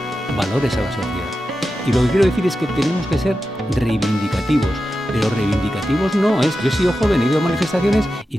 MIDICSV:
0, 0, Header, 1, 9, 480
1, 0, Start_track
1, 0, Tempo, 600000
1, 1781, Time_signature, 4, 2, 24, 8
1, 6573, End_track
2, 0, Start_track
2, 0, Title_t, "Analog synth pad"
2, 0, Program_c, 0, 89
2, 0, Note_on_c, 0, 57, 85
2, 0, Note_on_c, 0, 74, 81
2, 0, Note_on_c, 0, 78, 77
2, 0, Note_on_c, 0, 83, 92
2, 1508, Note_off_c, 0, 83, 0
2, 1541, Note_on_c, 0, 85, 89
2, 3665, Note_off_c, 0, 78, 0
2, 3667, Note_off_c, 0, 57, 0
2, 3667, Note_off_c, 0, 74, 0
2, 3695, Note_on_c, 0, 68, 89
2, 3695, Note_on_c, 0, 83, 85
2, 3699, Note_on_c, 0, 76, 76
2, 6573, Note_off_c, 0, 68, 0
2, 6573, Note_off_c, 0, 76, 0
2, 6573, Note_off_c, 0, 83, 0
2, 6573, Note_off_c, 0, 85, 0
2, 6573, End_track
3, 0, Start_track
3, 0, Title_t, "Tenor saxophone"
3, 0, Program_c, 1, 66
3, 0, Note_on_c, 1, 66, 108
3, 348, Note_on_c, 1, 64, 105
3, 360, Note_off_c, 1, 66, 0
3, 825, Note_on_c, 1, 66, 111
3, 837, Note_off_c, 1, 64, 0
3, 1198, Note_on_c, 1, 62, 97
3, 1210, Note_off_c, 1, 66, 0
3, 1547, Note_on_c, 1, 64, 88
3, 1559, Note_off_c, 1, 62, 0
3, 1780, Note_off_c, 1, 64, 0
3, 1784, Note_on_c, 1, 66, 100
3, 2710, Note_off_c, 1, 66, 0
3, 3226, Note_on_c, 1, 69, 111
3, 3706, Note_on_c, 1, 68, 103
3, 3718, Note_off_c, 1, 69, 0
3, 4191, Note_on_c, 1, 66, 104
3, 4203, Note_off_c, 1, 68, 0
3, 4668, Note_on_c, 1, 68, 109
3, 4680, Note_off_c, 1, 66, 0
3, 5040, Note_on_c, 1, 64, 98
3, 5052, Note_off_c, 1, 68, 0
3, 5147, Note_on_c, 1, 71, 116
3, 5159, Note_off_c, 1, 64, 0
3, 5624, Note_off_c, 1, 71, 0
3, 5629, Note_on_c, 1, 68, 106
3, 6110, Note_on_c, 1, 66, 104
3, 6122, Note_off_c, 1, 68, 0
3, 6573, Note_off_c, 1, 66, 0
3, 6573, End_track
4, 0, Start_track
4, 0, Title_t, "Tine electric piano"
4, 0, Program_c, 2, 4
4, 0, Control_c, 2, 64, 127
4, 0, Note_on_c, 2, 47, 70
4, 0, Note_on_c, 2, 57, 68
4, 0, Note_on_c, 2, 59, 64
4, 0, Note_on_c, 2, 62, 62
4, 0, Note_on_c, 2, 66, 65
4, 0, Note_on_c, 2, 71, 77
4, 308, Note_off_c, 2, 47, 0
4, 1502, Note_off_c, 2, 57, 0
4, 1505, Note_off_c, 2, 59, 0
4, 1508, Note_off_c, 2, 62, 0
4, 1509, Note_off_c, 2, 66, 0
4, 1512, Note_off_c, 2, 71, 0
4, 1528, Note_on_c, 2, 57, 71
4, 1536, Note_on_c, 2, 59, 61
4, 1538, Note_on_c, 2, 47, 68
4, 1539, Note_on_c, 2, 62, 64
4, 1543, Note_on_c, 2, 66, 66
4, 1548, Note_on_c, 2, 71, 77
4, 2227, Note_off_c, 2, 47, 0
4, 3422, Note_off_c, 2, 57, 0
4, 3426, Note_off_c, 2, 59, 0
4, 3428, Note_off_c, 2, 62, 0
4, 3430, Note_off_c, 2, 66, 0
4, 3432, Note_off_c, 2, 71, 0
4, 3688, Note_on_c, 2, 56, 68
4, 3692, Note_on_c, 2, 59, 61
4, 3696, Note_on_c, 2, 61, 60
4, 3699, Note_on_c, 2, 49, 68
4, 3704, Note_on_c, 2, 64, 63
4, 3709, Note_on_c, 2, 71, 73
4, 3710, Control_c, 2, 64, 0
4, 3862, Control_c, 2, 64, 127
4, 4388, Note_off_c, 2, 49, 0
4, 5582, Note_off_c, 2, 56, 0
4, 5584, Note_off_c, 2, 59, 0
4, 5586, Note_off_c, 2, 61, 0
4, 5590, Note_off_c, 2, 64, 0
4, 5593, Note_off_c, 2, 71, 0
4, 5609, Note_on_c, 2, 56, 69
4, 5616, Note_on_c, 2, 59, 65
4, 5619, Note_on_c, 2, 49, 69
4, 5619, Note_on_c, 2, 61, 65
4, 5624, Note_on_c, 2, 64, 64
4, 5628, Note_on_c, 2, 70, 60
4, 5681, Note_off_c, 2, 70, 0
4, 5681, Note_on_c, 2, 71, 77
4, 6308, Note_off_c, 2, 49, 0
4, 6573, Note_off_c, 2, 56, 0
4, 6573, Note_off_c, 2, 59, 0
4, 6573, Note_off_c, 2, 61, 0
4, 6573, Note_off_c, 2, 64, 0
4, 6573, Note_off_c, 2, 71, 0
4, 6573, End_track
5, 0, Start_track
5, 0, Title_t, "Clean electric guitar"
5, 0, Program_c, 3, 27
5, 232, Note_on_c, 3, 57, 83
5, 320, Note_off_c, 3, 57, 0
5, 578, Note_on_c, 3, 61, 72
5, 687, Note_off_c, 3, 61, 0
5, 818, Note_on_c, 3, 59, 89
5, 927, Note_off_c, 3, 59, 0
5, 1193, Note_on_c, 3, 61, 82
5, 1281, Note_off_c, 3, 61, 0
5, 1435, Note_on_c, 3, 59, 72
5, 1522, Note_off_c, 3, 59, 0
5, 1674, Note_on_c, 3, 61, 83
5, 1762, Note_off_c, 3, 61, 0
5, 1785, Note_on_c, 3, 59, 88
5, 1891, Note_off_c, 3, 59, 0
5, 2154, Note_on_c, 3, 57, 76
5, 2242, Note_off_c, 3, 57, 0
5, 2502, Note_on_c, 3, 61, 73
5, 2609, Note_off_c, 3, 61, 0
5, 2876, Note_on_c, 3, 59, 76
5, 2963, Note_off_c, 3, 59, 0
5, 3114, Note_on_c, 3, 61, 76
5, 3202, Note_off_c, 3, 61, 0
5, 3223, Note_on_c, 3, 57, 80
5, 3330, Note_off_c, 3, 57, 0
5, 3592, Note_on_c, 3, 59, 79
5, 3680, Note_off_c, 3, 59, 0
5, 3701, Note_on_c, 3, 61, 90
5, 3809, Note_off_c, 3, 61, 0
5, 4072, Note_on_c, 3, 56, 82
5, 4161, Note_off_c, 3, 56, 0
5, 4420, Note_on_c, 3, 61, 74
5, 4528, Note_off_c, 3, 61, 0
5, 4662, Note_on_c, 3, 59, 88
5, 4769, Note_off_c, 3, 59, 0
5, 5034, Note_on_c, 3, 61, 80
5, 5122, Note_off_c, 3, 61, 0
5, 5272, Note_on_c, 3, 56, 75
5, 5361, Note_off_c, 3, 56, 0
5, 5511, Note_on_c, 3, 59, 84
5, 5600, Note_off_c, 3, 59, 0
5, 5619, Note_on_c, 3, 61, 89
5, 5728, Note_off_c, 3, 61, 0
5, 5991, Note_on_c, 3, 59, 80
5, 6080, Note_off_c, 3, 59, 0
5, 6337, Note_on_c, 3, 61, 72
5, 6447, Note_off_c, 3, 61, 0
5, 6573, End_track
6, 0, Start_track
6, 0, Title_t, "Overdriven electric guitar"
6, 0, Program_c, 4, 29
6, 0, Note_on_c, 4, 47, 60
6, 0, Note_on_c, 4, 54, 68
6, 0, Note_on_c, 4, 59, 70
6, 805, Note_off_c, 4, 47, 0
6, 815, Note_on_c, 4, 47, 63
6, 818, Note_off_c, 4, 54, 0
6, 827, Note_on_c, 4, 54, 70
6, 835, Note_off_c, 4, 59, 0
6, 838, Note_on_c, 4, 59, 73
6, 1287, Note_off_c, 4, 47, 0
6, 1297, Note_on_c, 4, 47, 65
6, 1301, Note_off_c, 4, 54, 0
6, 1310, Note_on_c, 4, 54, 61
6, 1317, Note_off_c, 4, 59, 0
6, 1320, Note_on_c, 4, 59, 70
6, 1762, Note_off_c, 4, 47, 0
6, 1771, Note_on_c, 4, 47, 81
6, 1783, Note_off_c, 4, 54, 0
6, 1793, Note_on_c, 4, 54, 80
6, 1805, Note_off_c, 4, 59, 0
6, 1809, Note_on_c, 4, 59, 82
6, 2726, Note_off_c, 4, 47, 0
6, 2736, Note_on_c, 4, 47, 74
6, 2738, Note_off_c, 4, 54, 0
6, 2748, Note_on_c, 4, 54, 69
6, 2755, Note_off_c, 4, 59, 0
6, 2758, Note_on_c, 4, 59, 78
6, 3205, Note_off_c, 4, 47, 0
6, 3215, Note_on_c, 4, 47, 63
6, 3219, Note_off_c, 4, 54, 0
6, 3229, Note_on_c, 4, 54, 60
6, 3235, Note_off_c, 4, 59, 0
6, 3238, Note_on_c, 4, 59, 64
6, 3688, Note_off_c, 4, 47, 0
6, 3691, Note_on_c, 4, 49, 84
6, 3705, Note_off_c, 4, 54, 0
6, 3711, Note_on_c, 4, 56, 88
6, 3715, Note_off_c, 4, 59, 0
6, 3727, Note_on_c, 4, 61, 93
6, 4648, Note_off_c, 4, 49, 0
6, 4657, Note_on_c, 4, 49, 61
6, 4661, Note_off_c, 4, 56, 0
6, 4671, Note_on_c, 4, 56, 72
6, 4672, Note_off_c, 4, 61, 0
6, 4682, Note_on_c, 4, 61, 77
6, 5124, Note_off_c, 4, 49, 0
6, 5134, Note_on_c, 4, 49, 65
6, 5139, Note_off_c, 4, 56, 0
6, 5149, Note_on_c, 4, 56, 69
6, 5151, Note_off_c, 4, 61, 0
6, 5160, Note_on_c, 4, 61, 65
6, 5609, Note_off_c, 4, 49, 0
6, 5618, Note_on_c, 4, 49, 79
6, 5619, Note_off_c, 4, 56, 0
6, 5626, Note_off_c, 4, 61, 0
6, 5628, Note_on_c, 4, 56, 82
6, 5635, Note_on_c, 4, 61, 95
6, 5846, Note_off_c, 4, 61, 0
6, 5855, Note_on_c, 4, 61, 51
6, 5859, Note_off_c, 4, 49, 0
6, 5864, Note_off_c, 4, 56, 0
6, 5880, Note_on_c, 4, 56, 44
6, 6573, Note_off_c, 4, 56, 0
6, 6573, Note_off_c, 4, 61, 0
6, 6573, End_track
7, 0, Start_track
7, 0, Title_t, "FM bass"
7, 0, Program_c, 5, 39
7, 231, Note_on_c, 5, 38, 92
7, 313, Note_off_c, 5, 38, 0
7, 468, Note_on_c, 5, 35, 89
7, 551, Note_off_c, 5, 35, 0
7, 580, Note_on_c, 5, 47, 105
7, 760, Note_off_c, 5, 47, 0
7, 819, Note_on_c, 5, 35, 104
7, 1000, Note_off_c, 5, 35, 0
7, 1541, Note_on_c, 5, 33, 91
7, 1721, Note_off_c, 5, 33, 0
7, 1780, Note_on_c, 5, 35, 109
7, 1879, Note_off_c, 5, 35, 0
7, 2150, Note_on_c, 5, 35, 93
7, 2232, Note_off_c, 5, 35, 0
7, 2393, Note_on_c, 5, 35, 91
7, 2474, Note_off_c, 5, 35, 0
7, 2501, Note_on_c, 5, 47, 96
7, 2681, Note_off_c, 5, 47, 0
7, 2873, Note_on_c, 5, 45, 95
7, 2954, Note_off_c, 5, 45, 0
7, 3112, Note_on_c, 5, 35, 90
7, 3193, Note_off_c, 5, 35, 0
7, 3460, Note_on_c, 5, 35, 93
7, 3640, Note_off_c, 5, 35, 0
7, 3701, Note_on_c, 5, 37, 100
7, 3800, Note_off_c, 5, 37, 0
7, 4071, Note_on_c, 5, 37, 97
7, 4152, Note_off_c, 5, 37, 0
7, 4309, Note_on_c, 5, 37, 103
7, 4391, Note_off_c, 5, 37, 0
7, 4420, Note_on_c, 5, 49, 98
7, 4600, Note_off_c, 5, 49, 0
7, 4657, Note_on_c, 5, 37, 92
7, 4838, Note_off_c, 5, 37, 0
7, 5383, Note_on_c, 5, 35, 101
7, 5562, Note_off_c, 5, 35, 0
7, 5622, Note_on_c, 5, 37, 102
7, 5720, Note_off_c, 5, 37, 0
7, 5992, Note_on_c, 5, 40, 97
7, 6073, Note_off_c, 5, 40, 0
7, 6232, Note_on_c, 5, 37, 93
7, 6313, Note_off_c, 5, 37, 0
7, 6342, Note_on_c, 5, 49, 106
7, 6521, Note_off_c, 5, 49, 0
7, 6573, End_track
8, 0, Start_track
8, 0, Title_t, "Muted clean electric guitar strokes"
8, 97, Note_on_c, 9, 29, 49
8, 177, Note_off_c, 9, 29, 0
8, 1061, Note_on_c, 9, 29, 47
8, 1141, Note_off_c, 9, 29, 0
8, 1541, Note_on_c, 9, 29, 45
8, 1621, Note_off_c, 9, 29, 0
8, 2023, Note_on_c, 9, 29, 49
8, 2103, Note_off_c, 9, 29, 0
8, 2984, Note_on_c, 9, 29, 47
8, 3064, Note_off_c, 9, 29, 0
8, 3463, Note_on_c, 9, 29, 43
8, 3543, Note_off_c, 9, 29, 0
8, 3943, Note_on_c, 9, 29, 46
8, 4023, Note_off_c, 9, 29, 0
8, 4904, Note_on_c, 9, 29, 48
8, 4984, Note_off_c, 9, 29, 0
8, 5381, Note_on_c, 9, 29, 45
8, 5461, Note_off_c, 9, 29, 0
8, 5861, Note_on_c, 9, 29, 50
8, 5941, Note_off_c, 9, 29, 0
8, 6573, End_track
9, 0, Start_track
9, 0, Title_t, "Drums"
9, 98, Note_on_c, 9, 42, 55
9, 178, Note_off_c, 9, 42, 0
9, 337, Note_on_c, 9, 38, 114
9, 338, Note_on_c, 9, 54, 66
9, 340, Note_on_c, 9, 42, 89
9, 417, Note_off_c, 9, 38, 0
9, 418, Note_off_c, 9, 54, 0
9, 420, Note_off_c, 9, 42, 0
9, 579, Note_on_c, 9, 42, 72
9, 581, Note_on_c, 9, 36, 101
9, 659, Note_off_c, 9, 42, 0
9, 661, Note_off_c, 9, 36, 0
9, 823, Note_on_c, 9, 42, 87
9, 903, Note_off_c, 9, 42, 0
9, 1060, Note_on_c, 9, 42, 78
9, 1140, Note_off_c, 9, 42, 0
9, 1299, Note_on_c, 9, 54, 69
9, 1300, Note_on_c, 9, 38, 113
9, 1301, Note_on_c, 9, 42, 80
9, 1379, Note_off_c, 9, 54, 0
9, 1380, Note_off_c, 9, 38, 0
9, 1381, Note_off_c, 9, 42, 0
9, 1542, Note_on_c, 9, 36, 92
9, 1544, Note_on_c, 9, 46, 78
9, 1622, Note_off_c, 9, 36, 0
9, 1624, Note_off_c, 9, 46, 0
9, 1779, Note_on_c, 9, 42, 88
9, 1780, Note_on_c, 9, 36, 121
9, 1859, Note_off_c, 9, 42, 0
9, 1860, Note_off_c, 9, 36, 0
9, 2021, Note_on_c, 9, 42, 52
9, 2101, Note_off_c, 9, 42, 0
9, 2258, Note_on_c, 9, 38, 109
9, 2259, Note_on_c, 9, 54, 63
9, 2260, Note_on_c, 9, 42, 86
9, 2338, Note_off_c, 9, 38, 0
9, 2339, Note_off_c, 9, 54, 0
9, 2340, Note_off_c, 9, 42, 0
9, 2501, Note_on_c, 9, 42, 72
9, 2502, Note_on_c, 9, 36, 103
9, 2581, Note_off_c, 9, 42, 0
9, 2582, Note_off_c, 9, 36, 0
9, 2739, Note_on_c, 9, 42, 83
9, 2819, Note_off_c, 9, 42, 0
9, 2979, Note_on_c, 9, 36, 91
9, 2979, Note_on_c, 9, 42, 81
9, 3059, Note_off_c, 9, 36, 0
9, 3059, Note_off_c, 9, 42, 0
9, 3218, Note_on_c, 9, 54, 67
9, 3219, Note_on_c, 9, 38, 114
9, 3220, Note_on_c, 9, 42, 76
9, 3298, Note_off_c, 9, 54, 0
9, 3299, Note_off_c, 9, 38, 0
9, 3300, Note_off_c, 9, 42, 0
9, 3460, Note_on_c, 9, 46, 73
9, 3461, Note_on_c, 9, 36, 92
9, 3540, Note_off_c, 9, 46, 0
9, 3541, Note_off_c, 9, 36, 0
9, 3701, Note_on_c, 9, 36, 117
9, 3701, Note_on_c, 9, 42, 83
9, 3781, Note_off_c, 9, 36, 0
9, 3781, Note_off_c, 9, 42, 0
9, 3939, Note_on_c, 9, 42, 54
9, 4019, Note_off_c, 9, 42, 0
9, 4178, Note_on_c, 9, 38, 116
9, 4179, Note_on_c, 9, 54, 62
9, 4181, Note_on_c, 9, 42, 87
9, 4258, Note_off_c, 9, 38, 0
9, 4259, Note_off_c, 9, 54, 0
9, 4261, Note_off_c, 9, 42, 0
9, 4419, Note_on_c, 9, 42, 69
9, 4422, Note_on_c, 9, 36, 104
9, 4499, Note_off_c, 9, 42, 0
9, 4502, Note_off_c, 9, 36, 0
9, 4659, Note_on_c, 9, 42, 86
9, 4739, Note_off_c, 9, 42, 0
9, 4900, Note_on_c, 9, 42, 79
9, 4980, Note_off_c, 9, 42, 0
9, 5140, Note_on_c, 9, 54, 70
9, 5141, Note_on_c, 9, 38, 117
9, 5141, Note_on_c, 9, 42, 81
9, 5220, Note_off_c, 9, 54, 0
9, 5221, Note_off_c, 9, 38, 0
9, 5221, Note_off_c, 9, 42, 0
9, 5382, Note_on_c, 9, 46, 74
9, 5383, Note_on_c, 9, 36, 96
9, 5462, Note_off_c, 9, 46, 0
9, 5463, Note_off_c, 9, 36, 0
9, 5622, Note_on_c, 9, 36, 111
9, 5622, Note_on_c, 9, 42, 85
9, 5702, Note_off_c, 9, 36, 0
9, 5702, Note_off_c, 9, 42, 0
9, 5861, Note_on_c, 9, 42, 53
9, 5941, Note_off_c, 9, 42, 0
9, 6098, Note_on_c, 9, 38, 108
9, 6099, Note_on_c, 9, 54, 59
9, 6100, Note_on_c, 9, 42, 88
9, 6178, Note_off_c, 9, 38, 0
9, 6179, Note_off_c, 9, 54, 0
9, 6180, Note_off_c, 9, 42, 0
9, 6342, Note_on_c, 9, 42, 70
9, 6343, Note_on_c, 9, 36, 101
9, 6422, Note_off_c, 9, 42, 0
9, 6423, Note_off_c, 9, 36, 0
9, 6573, End_track
0, 0, End_of_file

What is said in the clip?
valores a la sociedad Y lo que quiero decir es que tenemos que ser reivindicativos, pero reivindicativos no es. Yo he sido joven, he ido a manifestaciones y